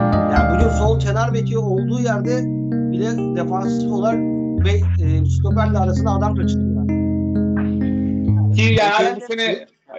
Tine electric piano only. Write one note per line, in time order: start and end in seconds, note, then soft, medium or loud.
0.00 0.79 A#2 medium
0.00 0.81 G#3 medium
0.00 0.32 D4 medium
0.00 0.80 F4 medium
0.00 0.11 D5 medium
0.00 0.36 F5 medium
0.00 0.85 G5 medium
0.00 0.85 G#5 medium
0.00 0.86 A#5 medium
0.12 0.35 D#5 medium
0.36 0.80 F5 medium
0.84 4.54 C3 soft
1.31 3.14 G3 soft
1.78 2.71 A#3 soft
2.25 4.07 D#4 soft
2.72 3.64 A#3 soft
3.18 4.54 G4 soft
3.65 4.55 A#3 soft
4.12 4.56 D#4 soft
4.58 8.24 F2 soft
5.04 6.85 C3 soft
5.51 6.42 G#3 soft
5.97 7.77 C4 soft
6.43 7.34 G#3 soft
6.89 8.24 D#4 soft
7.35 8.25 G#3 soft
7.81 8.26 C4 soft
8.28 8.78 G#2 medium
8.73 8.78 D#3 soft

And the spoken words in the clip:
yani bugün sol kenar beki olduğu yerde bile defansif olarak be, e, stoperle arasında adam kaçırdı yani. Ki yani bu sene